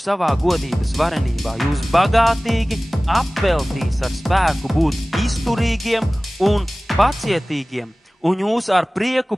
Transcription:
0.28 kick, closed hi-hat
0.39 808-style bass G#1, closed hi-hat
0.50 808-style bass G#1, open hi-hat, ride
0.62 closed hi-hat
0.72 kick, closed hi-hat
0.84 808-style bass G#1, closed hi-hat
0.94 808-style bass G#1, open hi-hat, ride
1.06 closed hi-hat
1.16 kick, closed hi-hat
1.28 808-style bass G#1, closed hi-hat
1.38 808-style bass G#1, open hi-hat, ride
1.50 closed hi-hat
1.61 kick, clap, closed hi-hat
1.72 808-style bass G#1, closed hi-hat, mid tom
1.83 808-style bass G#1, open hi-hat, ride
1.94 closed hi-hat, mid tom
2.05 kick, closed hi-hat
2.16 808-style bass G#1, closed hi-hat
2.27 808-style bass G#1, open hi-hat, ride
2.38 closed hi-hat
2.49 kick, closed hi-hat
2.60 808-style bass G#1, closed hi-hat
2.71 808-style bass G#1, open hi-hat, ride
2.82 closed hi-hat
2.93 kick, closed hi-hat
3.04 808-style bass G#1, closed hi-hat
3.15 808-style bass G#1, open hi-hat, ride
3.26 closed hi-hat
3.37 kick, clap, closed hi-hat
3.48 808-style bass G#1, closed hi-hat, mid tom
3.59 808-style bass G#1, open hi-hat, ride
3.70 closed hi-hat, mid tom
3.81 kick, closed hi-hat
3.92 808-style bass G#1, closed hi-hat
4.03 808-style bass G#1, open hi-hat, ride
4.15 closed hi-hat
4.25 kick, closed hi-hat
4.37 808-style bass G#1, closed hi-hat
4.47 808-style bass G#1, open hi-hat, ride
4.59 closed hi-hat
4.70 kick, closed hi-hat
4.81 808-style bass G#1, closed hi-hat
4.91 808-style bass G#1, open hi-hat, ride
5.03 closed hi-hat
5.14 kick, clap, closed hi-hat
5.25 808-style bass G#1, closed hi-hat, mid tom
5.36 808-style bass G#1, open hi-hat, ride
5.47 closed hi-hat, mid tom
5.58 kick, closed hi-hat
5.69 closed hi-hat
5.80 open hi-hat, ride
5.91 closed hi-hat
6.02 kick, closed hi-hat
6.13 closed hi-hat
6.24 open hi-hat, ride
6.35 closed hi-hat
6.46 kick, closed hi-hat
6.57 closed hi-hat
6.68 open hi-hat, ride
6.79 closed hi-hat
6.90 kick, clap, closed hi-hat
7.01 closed hi-hat, mid tom
7.12 open hi-hat, ride
7.23 closed hi-hat, mid tom

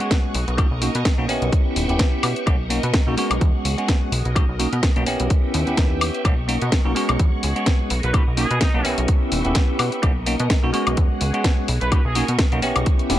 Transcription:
Already playing: string machine G#4 F#5 C#6
0.00 tine electric piano G#3 B3 C#4 F#4, closed hi-hat
0.11 kick, snare, closed hi-hat
0.34 analog synth bass B1, string machine A#4 D#5, open hi-hat
0.48 analog synth bass B1, closed hi-hat
0.58 tine electric piano A#3 C#4 D#4 F#4, kick, closed hi-hat, high woodblock
0.71 analog synth bass B1
0.81 tine electric piano A#3 C#4 D#4 F#4, open hi-hat
0.95 analog synth bass B2, closed hi-hat
1.05 kick, snare, closed hi-hat
1.18 analog synth bass B1, tine electric piano A#3 C#4 D#4 F#4
1.28 analog synth bass B1, tine electric piano B3 C#4 E4 G4, open hi-hat
1.42 analog synth bass B1, closed hi-hat
1.52 string machine B4 E5 G5, kick, closed hi-hat
1.76 analog synth bass D#1, open hi-hat
1.88 analog synth bass D#1, tine electric piano B3 C#4 E4 G4, closed hi-hat
1.99 kick, snare, closed hi-hat
2.23 analog synth bass B2, open hi-hat, high woodblock
2.36 closed hi-hat
2.46 analog synth bass B1, tine electric piano A#3 C#4 D#4 F#4, string machine A#4 D#5, kick, closed hi-hat, high woodblock
2.70 tine electric piano A#3 C#4 D#4 F#4, open hi-hat
2.83 analog synth bass B2, closed hi-hat
2.94 kick, snare, closed hi-hat
3.07 analog synth bass B1, tine electric piano A#3 C#4 D#4 F#4
3.17 tine electric piano G#3 B3 C#4 F#4, open hi-hat
3.31 analog synth bass B1, closed hi-hat, high woodblock
3.41 analog synth bass E2, string machine G#4 F#5, kick, closed hi-hat
3.65 analog synth bass C#2, open hi-hat
3.78 tine electric piano G#3 B3 C#4 F#4, closed hi-hat
3.88 kick, snare, closed hi-hat
4.12 analog synth bass B1, string machine A#4 D#5, open hi-hat
4.25 analog synth bass B1, closed hi-hat
4.35 tine electric piano A#3 C#4 D#4 F#4, kick, closed hi-hat, high woodblock
4.49 analog synth bass B1
4.59 tine electric piano A#3 C#4 D#4 F#4, open hi-hat
4.73 analog synth bass B2, closed hi-hat
4.83 kick, snare, closed hi-hat
4.96 analog synth bass B1, tine electric piano A#3 C#4 D#4 F#4, closed hi-hat
5.06 tine electric piano B3 C#4 E4 G4, open hi-hat
5.20 analog synth bass B1, closed hi-hat
5.30 string machine B4 E5 G5 C#6, kick, closed hi-hat
5.54 analog synth bass D#2, open hi-hat
5.67 analog synth bass D#2, tine electric piano B3 C#4 E4 G4, closed hi-hat
5.77 analog synth bass D#2, kick, snare, closed hi-hat
6.01 open hi-hat, high woodblock
6.14 closed hi-hat
6.25 analog synth bass B1, tine electric piano A#3 C#4 D#4 F#4, string machine A#4 D#5, kick, closed hi-hat, high woodblock
6.48 tine electric piano A#3 C#4 D#4 F#4, open hi-hat
6.62 analog synth bass B2, closed hi-hat
6.72 kick, snare, closed hi-hat
6.84 analog synth bass B1, tine electric piano A#3 C#4 D#4 F#4
6.95 tine electric piano G#3 B3 C#4 F#4, open hi-hat
7.09 analog synth bass B1, closed hi-hat, high woodblock
7.19 string machine G#4 F#5, kick, closed hi-hat
7.43 analog synth bass C#2, open hi-hat
7.55 tine electric piano G#3 B3 C#4 F#4, closed hi-hat
7.66 kick, snare, closed hi-hat
7.90 analog synth bass B1, string machine A#4 D#5, open hi-hat
8.03 analog synth bass B1, trumpet section B4, closed hi-hat
8.13 tine electric piano A#3 C#4 D#4 F#4, trumpet section B4, kick, closed hi-hat, high woodblock
8.28 analog synth bass B1
8.37 tine electric piano A#3 C#4 D#4 F#4, trumpet section G#4, open hi-hat
8.51 analog synth bass B2, closed hi-hat
8.61 trumpet section D#4, kick, snare, closed hi-hat
8.74 analog synth bass B1, tine electric piano A#3 C#4 D#4 F#4
8.84 analog synth bass B1, tine electric piano B3 C#4 E4 G4, open hi-hat
8.98 analog synth bass B1, closed hi-hat
9.08 string machine B4 E5 G5, kick, closed hi-hat
9.32 analog synth bass D#1, open hi-hat
9.44 analog synth bass D#1, tine electric piano B3 C#4 E4 G4, closed hi-hat
9.55 kick, snare, closed hi-hat
9.79 analog synth bass B2, open hi-hat, high woodblock
9.92 closed hi-hat
10.02 analog synth bass B1, tine electric piano A#3 C#4 D#4 F#4, string machine A#4 D#5, kick, closed hi-hat, high woodblock
10.26 tine electric piano A#3 C#4 D#4 F#4, open hi-hat
10.40 analog synth bass B2, closed hi-hat
10.50 kick, snare, closed hi-hat
10.63 analog synth bass B1, tine electric piano A#3 C#4 D#4 F#4
10.73 tine electric piano G#3 B3 C#4 F#4, open hi-hat
10.87 analog synth bass B1, closed hi-hat, high woodblock
10.97 analog synth bass E2, string machine G#4 F#5, kick, closed hi-hat
11.21 analog synth bass C#2, open hi-hat
11.33 tine electric piano G#3 B3 C#4 F#4, closed hi-hat
11.44 kick, snare, closed hi-hat
11.68 analog synth bass B1, string machine A#4 D#5 C#6, open hi-hat
11.81 analog synth bass B1, trumpet section B4, closed hi-hat
11.91 tine electric piano A#3 C#4 D#4 F#4, trumpet section B4, kick, closed hi-hat, high woodblock
12.05 analog synth bass B1, trumpet section G#4
12.15 tine electric piano A#3 C#4 D#4 F#4, open hi-hat
12.28 analog synth bass B2, closed hi-hat
12.39 kick, snare, closed hi-hat
12.52 analog synth bass B1, tine electric piano A#3 C#4 D#4 F#4, closed hi-hat
12.62 tine electric piano B3 C#4 E4 G4, open hi-hat
12.76 analog synth bass B1, closed hi-hat, high woodblock
12.86 string machine B4 E5 G5, kick, closed hi-hat
12.99 closed hi-hat
13.10 analog synth bass D#1, tine electric piano B3 C#4 E4 G4, snare, open hi-hat

